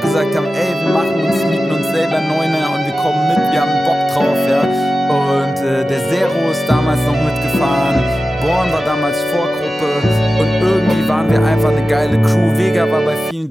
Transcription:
0.00 1.24 C#3 soft
0.00 6.66 C#3 soft
0.00 0.82 G3 medium
0.00 3.33 E4 soft
0.00 0.83 E4 medium
0.00 0.83 G4 medium
0.00 0.46 D5 medium
0.44 1.69 E5 medium
0.85 1.25 G3 medium
0.85 1.26 C#4 medium
0.85 1.26 E4 medium
0.85 1.26 F#4 medium
1.27 2.87 F#3 medium
1.27 2.86 G3 medium
1.27 2.86 C#4 soft
1.27 2.86 E4 soft
1.70 2.13 E5 medium
2.11 2.94 G5 medium
2.95 4.21 F#5 medium
3.36 4.16 F#3 medium
3.36 9.99 F#3 soft
3.36 4.16 A#3 medium
3.36 6.67 A#3 medium
3.36 4.16 C#4 medium
3.36 4.16 F#4 medium
4.20 4.60 F#3 medium
4.20 4.60 A#3 medium
4.20 4.60 C#4 medium
4.20 4.60 F#4 medium
4.20 4.64 E5 medium
4.62 6.20 F#3 medium
4.62 6.20 A#3 soft
4.62 6.20 C#4 soft
4.62 6.20 F#4 medium
4.62 5.45 F#5 medium
5.88 6.31 A#4 medium
6.29 7.15 D5 medium
6.69 7.91 B1 medium
6.69 7.91 B2 soft
6.69 13.31 D3 soft
6.69 7.49 F#3 medium
6.69 7.49 B3 soft
6.69 10.00 B3 medium
6.69 7.49 D4 soft
6.69 7.50 F#4 medium
7.13 8.37 E5 medium
7.53 7.93 F#3 medium
7.53 7.93 B3 medium
7.53 7.93 D4 medium
7.53 7.93 E4 medium
7.95 8.78 B1 medium
7.95 9.53 F#3 medium
7.95 9.53 B3 medium
7.95 9.54 D4 soft
7.95 9.54 F#4 medium
8.38 8.81 E5 medium
8.78 9.99 F#1 medium
8.78 9.62 D5 medium
9.64 10.84 C#5 medium
10.02 11.24 A1 medium
10.02 11.24 A2 soft
10.02 13.31 F#3 soft
10.02 10.82 F#3 medium
10.02 13.31 A3 medium
10.02 10.83 A3 medium
10.02 10.83 D4 medium
10.02 10.83 F#4 medium
10.86 11.26 F#3 medium
10.86 11.26 A3 medium
10.86 11.26 D4 medium
10.86 11.26 A4 medium
10.86 11.07 C#5 medium
11.28 12.08 A1 medium
11.28 12.87 F#3 medium
11.28 12.87 A3 soft
11.28 12.87 D4 medium
11.28 12.87 E4 medium
11.28 12.08 A4 medium
12.11 13.31 A2 medium
12.57 13.00 A4 medium
12.98 13.31 D5 medium

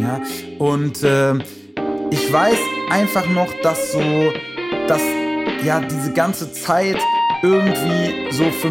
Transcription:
0.00 0.29 C4 medium
0.00 1.73 C4 medium
0.00 1.73 D#4 medium
0.00 1.74 G4 medium
0.00 1.73 G#4 medium
0.29 1.02 F2 medium
0.29 open hi-hat medium
0.66 open hi-hat medium
1.03 snare loud
1.03 open hi-hat medium
1.22 muted fingered electric bass stroke soft
1.40 1.69 G2 medium
1.40 kick medium
1.40 open hi-hat medium
1.77 2.92 C2 loud
1.77 4.68 A#3 medium
1.77 4.68 D4 medium
1.77 4.69 D#4 medium
1.77 4.69 G4 medium
1.77 kick loud
1.77 open hi-hat medium
2.14 2.36 G4 loud
2.14 open hi-hat medium
2.36 2.54 A#4 medium
2.50 3.96 C5 medium
2.50 snare loud
2.50 open hi-hat medium
2.88 kick medium
2.88 open hi-hat soft
3.25 3.54 C2 medium
3.25 open hi-hat medium
3.62 4.19 G2 medium
3.62 open hi-hat medium
3.98 snare loud
3.98 open hi-hat medium
4.02 4.21 C5 medium
4.21 4.55 A#4 medium
4.35 4.64 C2 medium
4.35 kick medium
4.35 open hi-hat soft
4.58 4.92 F4 medium
4.72 5.87 C2 medium
4.72 7.63 A#3 medium
4.72 7.64 D#4 medium
4.72 7.64 G4 medium
4.72 7.63 D5 medium
4.72 kick loud
4.72 open hi-hat medium
4.95 5.46 D#4 medium
5.09 open hi-hat medium
5.46 6.19 C4 loud
5.46 snare loud
5.46 open hi-hat medium
5.82 kick medium
5.82 open hi-hat medium
6.19 6.92 C2 medium
6.19 open hi-hat medium
6.56 open hi-hat medium
6.93 snare loud
6.93 open hi-hat medium
6.97 7.31 A#5 medium
7.13 muted fingered electric bass stroke soft
7.13 snare soft
7.30 7.59 C2 medium
7.30 kick medium
7.30 open hi-hat medium
7.34 7.51 G5 loud
7.53 7.71 D#5 medium
7.67 8.69 F2 loud
7.67 8.69 G#3 medium
7.67 8.69 C4 medium
7.67 8.69 D#4 medium
7.67 8.69 G4 medium
7.67 kick loud
7.67 open hi-hat medium
7.71 7.88 F5 medium
7.90 8.06 D#5 medium
8.04 8.24 C5 medium
8.04 open hi-hat medium
8.26 8.44 A#4 medium
8.40 8.61 C5 medium
8.40 snare loud
8.40 open hi-hat medium
8.63 8.69 A#4 medium

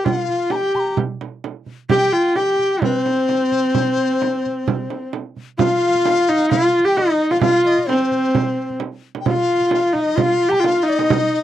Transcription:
0.05 0.27 F4 medium
0.05 0.53 F5 medium
0.05 frame drum medium
0.27 0.52 F4 medium
0.27 frame drum soft
0.50 0.97 G4 medium
0.50 0.57 A#5 medium
0.50 frame drum medium
0.56 0.77 G5 medium
0.75 0.81 C6 medium
0.75 frame drum soft
0.80 0.98 A#5 medium
0.97 frame drum medium
1.21 frame drum soft
1.44 frame drum medium
1.66 frame drum soft
1.90 2.14 G4 loud
1.90 2.33 G5 medium
1.90 frame drum medium
2.12 2.38 F4 medium
2.12 frame drum soft
2.36 2.84 G4 medium
2.36 2.79 G5 medium
2.36 frame drum medium
2.59 frame drum soft
2.82 5.13 C4 medium
2.82 3.00 B4 medium
2.82 frame drum medium
3.00 5.10 C5 medium
3.06 frame drum soft
3.29 frame drum medium
3.52 frame drum soft
3.75 frame drum medium
3.97 frame drum soft
4.22 frame drum medium
4.46 frame drum soft
4.68 frame drum medium
4.90 frame drum soft
5.13 frame drum medium
5.37 frame drum soft
5.58 6.30 F4 loud
5.58 6.47 F5 loud
5.58 frame drum medium
5.94 frame drum soft
6.05 frame drum medium
6.29 6.52 D#4 loud
6.29 frame drum soft
6.50 6.86 F4 loud
6.50 6.83 F5 medium
6.50 frame drum medium
6.84 6.99 G4 loud
6.84 6.99 G5 medium
6.84 frame drum soft
6.97 7.33 D#4 loud
6.97 7.30 D#5 medium
6.97 frame drum medium
7.30 7.41 F4 medium
7.30 7.41 F5 medium
7.30 frame drum medium
7.41 7.85 F4 loud
7.41 7.63 F5 medium
7.41 frame drum medium
7.66 7.90 D#5 medium
7.78 frame drum soft
7.89 8.77 C4 medium
7.89 8.81 C5 medium
7.89 frame drum medium
8.11 frame drum soft
8.35 frame drum medium
8.70 frame drum soft
8.80 frame drum medium
9.15 frame drum medium
9.20 9.29 G5 soft
9.26 9.95 F4 medium
9.26 9.73 F5 medium
9.26 frame drum medium
9.61 frame drum soft
9.71 9.96 F5 medium
9.71 frame drum medium
9.93 10.17 D#4 medium
9.93 10.02 F5 medium
9.93 frame drum soft
10.01 10.24 D#5 medium
10.15 10.50 F4 loud
10.15 frame drum medium
10.22 10.53 F5 medium
10.48 10.61 G4 loud
10.48 10.56 A#5 medium
10.53 10.68 G5 loud
10.53 frame drum soft
10.60 10.85 F4 medium
10.64 10.90 F5 medium
10.64 frame drum medium
10.83 11.43 D#4 medium
10.89 11.43 D#5 medium
10.99 frame drum medium
11.10 frame drum medium

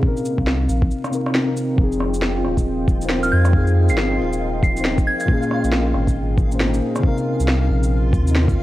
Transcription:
0.00 1.09 C3 medium
0.00 0.75 A#3 medium
0.00 1.10 C4 medium
0.00 5.29 C4 medium
0.00 0.75 D#4 medium
0.00 0.75 F5 medium
0.00 kick loud
0.05 1.12 D#4 medium
0.05 1.13 A#4 loud
0.17 shaker soft
0.25 shaker medium
0.34 0.68 C2 medium
0.34 5.99 G5 medium
0.38 5.99 F4 medium
0.38 kick medium
0.47 cross-stick soft
0.47 snare loud
0.67 0.91 A#1 loud
0.67 5.99 A#4 medium
0.67 shaker medium
0.82 5.99 D#5 medium
0.82 kick loud
0.91 shaker soft
1.04 cross-stick medium
1.04 shaker soft
1.10 1.31 C3 medium
1.10 1.32 C4 medium
1.10 1.32 D#4 medium
1.10 shaker medium
1.14 1.33 A#4 medium
1.26 cross-stick medium
1.33 1.76 C3 loud
1.33 1.76 C4 medium
1.33 1.77 D#4 medium
1.33 1.78 A#4 loud
1.33 snare loud
1.57 shaker medium
1.75 2.43 F1 loud
1.75 2.84 F3 loud
1.75 2.86 C4 medium
1.75 8.62 F4 medium
1.75 8.62 F5 medium
1.75 kick loud
1.81 2.87 D#4 medium
1.81 2.88 G#4 loud
1.92 shaker soft
2.00 cross-stick medium
2.14 shaker medium
2.22 snare loud
2.44 3.31 D#1 loud
2.44 cross-stick soft
2.57 kick medium
2.57 shaker medium
2.88 kick loud
2.88 shaker soft
2.97 3.48 F3 medium
2.97 3.51 C4 medium
3.01 3.52 D#4 medium
3.01 3.53 C5 medium
3.01 shaker medium
3.09 snare loud
3.23 3.30 F6 medium
3.23 shaker soft
3.32 3.91 F2 loud
3.32 3.55 G#6 medium
3.45 cross-stick medium
3.45 shaker medium
3.50 4.59 F3 loud
3.50 4.61 C4 medium
3.50 kick loud
3.55 4.62 D#4 medium
3.55 4.63 G#4 loud
3.67 shaker soft
3.89 4.18 G1 medium
3.89 4.12 C7 medium
3.89 shaker medium
3.98 snare loud
4.19 5.06 D#1 loud
4.33 shaker medium
4.63 4.87 C7 medium
4.63 kick loud
4.63 shaker soft
4.72 5.25 F3 medium
4.72 5.26 C4 medium
4.77 5.27 D#4 medium
4.77 5.29 C5 medium
4.77 shaker medium
4.85 snare loud
4.98 kick loud
4.98 shaker soft
5.07 5.16 G#6 medium
5.20 5.26 G#6 medium
5.20 shaker medium
5.25 6.34 A#2 loud
5.25 6.36 A#3 medium
5.25 7.75 A#3 medium
5.25 kick loud
5.30 6.37 C#4 medium
5.30 6.38 G#4 loud
5.39 7.75 D#4 medium
5.39 shaker soft
5.51 cross-stick medium
5.64 5.93 A#1 medium
5.64 shaker medium
5.72 snare loud
5.78 7.04 G#4 medium
5.94 6.81 G#1 loud
5.94 cross-stick soft
6.07 7.72 F5 medium
6.07 kick medium
6.07 shaker medium
6.38 kick loud
6.38 shaker soft
6.47 7.00 A#2 medium
6.47 7.01 A#3 medium
6.52 7.02 C#4 medium
6.52 7.04 C5 medium
6.52 shaker medium
6.60 snare loud
6.74 shaker soft
6.96 8.09 C3 loud
6.96 cross-stick medium
6.96 shaker medium
7.03 8.11 C4 medium
7.03 8.62 C4 medium
7.03 8.12 D#4 medium
7.03 kick loud
7.08 8.13 A#4 loud
7.18 8.62 F4 medium
7.18 shaker soft
7.40 7.69 C2 medium
7.40 8.62 D#5 medium
7.40 shaker medium
7.48 snare loud
7.56 8.62 A#4 medium
7.70 8.14 A#1 loud
7.83 8.62 G5 medium
7.83 shaker medium
8.13 8.56 D#2 loud
8.13 kick loud
8.13 shaker soft
8.23 8.62 C3 medium
8.23 8.62 C4 medium
8.27 8.62 D#4 medium
8.27 8.62 D#5 medium
8.27 shaker medium
8.35 snare loud
8.48 kick loud
8.48 shaker soft

